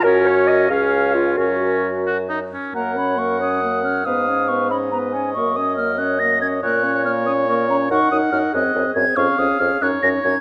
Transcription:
<<
  \new Staff \with { instrumentName = "Flute" } { \time 6/8 \key fis \major \tempo 4. = 93 ais'8 cis''8 dis''8 eis''4 eis'8 | fis'4. r4. | ais''8 b''8 cis'''8 dis'''4 eis'''8 | dis'''4 cis'''8 b''8 ais''8 gis''8 |
cis'''8 dis'''8 eis'''8 fis'''8 ais'''8 gis'''8 | fis'''4 eis'''8 dis'''8 cis'''8 ais''8 | \key ees \dorian des'''8 ees'''8 f'''8 ges'''4 aes'''8 | des'''8 ees'''8 f'''8 ges'''8 bes'''8 aes'''8 | }
  \new Staff \with { instrumentName = "Oboe" } { \time 6/8 \key fis \major cis'4. cis'4. | cis'4. fis'8 dis'8 cis'8 | fis''2. | eis''4. dis''4.~ |
dis''2. | cis''2. | \key ees \dorian ges''4. ees''4 r8 | f''4. des''4. | }
  \new Staff \with { instrumentName = "Clarinet" } { \time 6/8 \key fis \major ais'8 cis''8 dis''8 eis''4 eis'8 | fis'4. r4. | ais'8 cis''8 ais'8 cis''8 ais'8 cis''8 | b'8 cis''8 b'8 cis''8 b'8 cis''8 |
ais'8 cis''8 ais'8 cis''8 ais'8 cis''8 | ais'8 cis''8 ais'8 cis''8 ais'8 cis''8 | \key ees \dorian bes'8 bes'8 bes'8 aes'8 aes'8 aes'8 | aes'8 aes'8 aes'8 ees'8 ees'8 ees'8 | }
  \new Staff \with { instrumentName = "French horn" } { \time 6/8 \key fis \major fis'4. gis'4. | ais'2~ ais'16 r8. | ais8 cis'8 ais8 cis'8 ais8 cis'8 | b8 cis'8 b8 cis'8 b8 cis'8 |
ais8 cis'8 ais8 cis'8 ais8 cis'8 | ais8 cis'8 ais8 cis'8 ais8 cis'8 | \key ees \dorian ees'8 ees'8 ees'8 c'8 c'8 c'8 | des'8 des'8 des'8 des'8 des'8 des'8 | }
  \new Staff \with { instrumentName = "Bassoon" } { \clef bass \time 6/8 \key fis \major fis,4. cis,4. | fis,2~ fis,8 r8 | fis,2. | gis,2. |
fis,2. | ais,2. | \key ees \dorian ges,8 ges,8 ges,8 ges,8 ges,8 ges,8 | f,8 f,8 f,8 ges,8 ges,8 ges,8 | }
>>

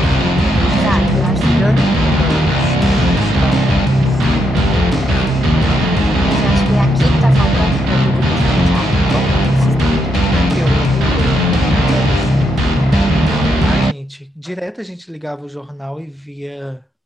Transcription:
<<
  \new Staff \with { instrumentName = "Distorted electric guitar" } { \clef bass \time 4/4 \key c \minor \tempo 4 = 172 c,8 f,8 aes,8 c,4 g,8 c,8 c,8 | ees,8 c,8 g,8 ees,8 d,8 ees,8 c,4 | c,8 f,8 aes,8 c,4 g,8 c,8 c,8 | ees,8 c,8 g,8 f,8 c,8 c,8 c,8 ees,8 |
c,8 f,8 aes,8 c,4 g,8 c,8 c,8 | ees,8 c,8 g,8 f,8 c,8 c,8 c,8 ees,8 | c,8 f,8 aes,8 c,4 g,8 c,8 c,8 | ees,8 c,8 g,8 f,8 c,8 c,8 c,8 ees,8 |
c,8 f,8 aes,8 c,4 g,8 c,8 c,8 | ees,8 c,8 g,8 ees,8 d,8 ees,8 c,4 | }
  \new Staff \with { instrumentName = "Distorted electric guitar" } { \clef bass \time 4/4 \key c \minor c,8 f,8 aes,8 c,4 g,8 c,8 c,8 | ees,8 c,8 g,8 ees,8 d,8 ees,8 c,4 | c,8 f,8 aes,8 c,4 g,8 c,8 c,8 | ees,8 c,8 g,8 f,8 c,8 c,8 c,8 ees,8 |
c,8 f,8 aes,8 c,4 g,8 c,8 c,8 | ees,8 c,8 g,8 f,8 c,8 c,8 c,8 ees,8 | c,8 f,8 aes,8 c,4 g,8 c,8 c,8 | ees,8 c,8 g,8 f,8 c,8 c,8 c,8 ees,8 |
c,8 f,8 aes,8 c,4 g,8 c,8 c,8 | ees,8 c,8 g,8 ees,8 d,8 ees,8 c,4 | }
  \new Staff \with { instrumentName = "Distorted electric guitar" } { \clef bass \time 4/4 \key c \minor c,8 f,8 aes,8 c,4 g,8 c,8 c,8 | ees,8 c,8 g,8 ees,8 d,8 ees,8 c,4 | c,8 f,8 aes,8 c,4 g,8 c,8 c,8 | ees,8 c,8 g,8 f,8 c,8 c,8 c,8 ees,8 |
c,8 f,8 aes,8 c,4 g,8 c,8 c,8 | ees,8 c,8 g,8 f,8 c,8 c,8 c,8 ees,8 | c,8 f,8 aes,8 c,4 g,8 c,8 c,8 | ees,8 c,8 g,8 f,8 c,8 c,8 c,8 ees,8 |
c,8 f,8 aes,8 c,4 g,8 c,8 c,8 | ees,8 c,8 g,8 ees,8 d,8 ees,8 c,4 | }
  \new Staff \with { instrumentName = "Picked electric bass" } { \clef bass \time 4/4 \key c \minor c,,8 f,,8 aes,,8 c,,4 g,,8 c,,8 c,,8 | ees,,8 c,,8 g,,8 ees,,8 d,,8 ees,,8 c,,4 | c,,8 f,,8 aes,,8 c,,4 g,,8 c,,8 c,,8 | ees,,8 c,,8 g,,8 f,,8 c,,8 c,,8 c,,8 ees,,8 |
c,,8 f,,8 aes,,8 c,,4 g,,8 c,,8 c,,8 | ees,,8 c,,8 g,,8 f,,8 c,,8 c,,8 c,,8 ees,,8 | c,,8 f,,8 aes,,8 c,,4 g,,8 c,,8 c,,8 | ees,,8 c,,8 g,,8 f,,8 c,,8 c,,8 c,,8 ees,,8 |
c,,8 f,,8 aes,,8 c,,4 g,,8 c,,8 c,,8 | ees,,8 c,,8 g,,8 ees,,8 d,,8 ees,,8 c,,4 | }
  \new DrumStaff \with { instrumentName = "Drums" } \drummode { \time 4/4 <cymc bd>4 <cymc bd>8 bd8 cymc8 bd8 cymc4 | sn4 sn8 bd8 bd8 sn8 tomfh8 tomfh8 | <cymc bd>8 bd8 cymc8 bd8 <cymc sn>8 bd8 cymc4 | <cymc bd>4 <cymc bd>8 bd8 <cymc sn>8 bd8 cymc8 bd8 |
<cymc bd>4 <cymc bd>8 bd8 <cymc sn>8 bd8 cymc4 | <cymc bd>4 <cymc bd>8 bd8 sn8 tommh8 toml8 tomfh8 | <cymc bd>8 bd8 cymc8 bd8 <cymc sn>8 bd8 cymc4 | <cymc bd>4 <cymc bd>8 bd8 <cymc sn>8 bd8 cymc8 bd8 |
<cymc bd>4 <cymc bd>8 bd8 <cymc sn>8 bd8 cymc4 | <cymc bd>4 <cymc bd>8 bd8 cymc8 bd8 <cymc bd>4 | }
>>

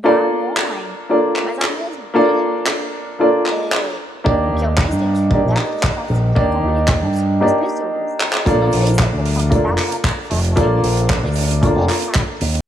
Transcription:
<<
  \new Staff \with { instrumentName = "Grand piano" } { \time 4/4 \key bes \major \tempo 4 = 114 <bes d' f' a' d''>2 <bes d' f' a' d''>2 | <bes d' f' a' d''>2 <bes d' f' a' d''>4. r8 | <bes d' ees' g' d''>2 <bes d' ees' g' d''>2 | <bes d' ees' g' d''>2 <bes d' ees' g' d''>2 |
<bes d' f' a' d''>2 <bes d' f' a' d''>2 | <bes d' f' a' d''>2 <bes d' f' a' d''>4. r8 | }
  \new Staff \with { instrumentName = "Fingered electric bass" } { \clef bass \time 4/4 \key bes \major r1 | r1 | ees,8 ees,8. g,4 bes,,16 r4 bes,,8 | ees,8 ees,8. g,8. r2 |
bes,,8 bes,,8. d,4 f,,16 r4 f,,8 | bes,,8 bes,,8. d,4 f,,16 r4 ees,8 | }
  \new DrumStaff \with { instrumentName = "Drums" } \drummode { \time 4/4 r4 hc4 r8 hc8 hc4 | r4 hc4 r8 hc8 hc4 | bd4 <hc bd>4 bd8 hc8 <hc bd>4 | bd4 <hc bd>4 r4 r8 hc16 hc16 |
<hh bd>8 hho16 hh16 <hc hh bd>8 hho16 hh16 <hh bd>8 <hc hho>16 hh16 <hc hh bd>8 hho16 hh16 | <hh bd>8 hho16 hh16 <hc hh bd>8 hho16 hh16 <hh bd>8 <hc hho>16 hh16 <hc hh bd>8 hho16 hh16 | }
>>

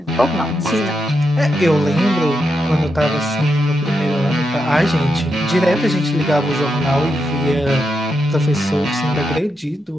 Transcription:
\new Staff \with { instrumentName = "Distorted electric guitar" } { \clef bass \time 4/4 \key e \minor \tempo 4 = 102 e,8. e,16 a,8. d8. g,8. b,8. | e,8. e,16 a,8. d8. g,8. b,8. | e,8. e,16 a,8. d8. g,8 b,8 e,8 | e,8. e,16 a,8. d8. g,8 b,8 e,8 | }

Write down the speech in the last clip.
Um pouco não, Sim. bastante. É, eu lembro quando eu tava assim no primeiro ano e tal. Ai, gente, direto a gente ligava o jornal e via professor sendo agredido.